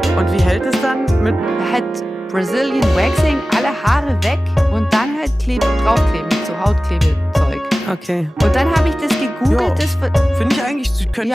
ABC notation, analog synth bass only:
X:1
M:4/4
L:1/16
Q:"Swing 16ths" 1/4=86
K:Ebm
V:1 name="Analog synth bass" clef=bass
F,,2 F,, z3 G,,2 z8 | E,,2 z4 z F,,4- F,, z2 =A,,,2 | B,,,2 B,,, z3 D,,2 F,,2 z6 | E,,2 z4 z F,,4- F,, z2 =A,,,2 |]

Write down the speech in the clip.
Und wie hält es dann mit. Er hat Brazilian Waxing, alle Haare weg und dann halt klebt, draufkleben mit so Hautklebezeug. Okay. Und dann habe ich das gegoogelt, Jo. das Finde ich eigentlich, könnte